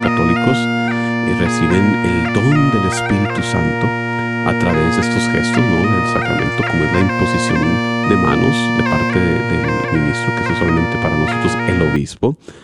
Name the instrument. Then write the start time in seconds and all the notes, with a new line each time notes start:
bagpipes
Already playing: A#2 A#3
0.04 D#5 F5
0.36 F5
0.88 D5 G5
1.46 G#4
1.71 A#4 C5
2.25 D5 F5
2.52 D#5 F5
2.92 G5
2.97 F5
3.06 G5
3.10 D5
3.25 F5
3.30 C5
3.38 A#4
4.70 C5
4.74 G#4
5.02 A#4
5.54 D5 F5
5.84 D#5
6.22 F5 G5
6.39 D5
6.63 A#4 F5
6.94 C5
7.01 D5
7.09 C5
7.49 D5
7.55 C5
7.63 D5
8.04 D#5
8.32 D5
8.86 C5
9.10 A#4 D5
9.64 C5 D5
9.84 C5 D5
9.95 A#4
10.46 A#4 C5
10.69 D#5
10.77 D5
11.28 G#4 F5
11.59 A#4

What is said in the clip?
católicos eh, reciben el don del Espíritu Santo a través de estos gestos, ¿no? Del sacramento, como es la imposición de manos de parte de, del ministro, que es usualmente para nosotros el obispo,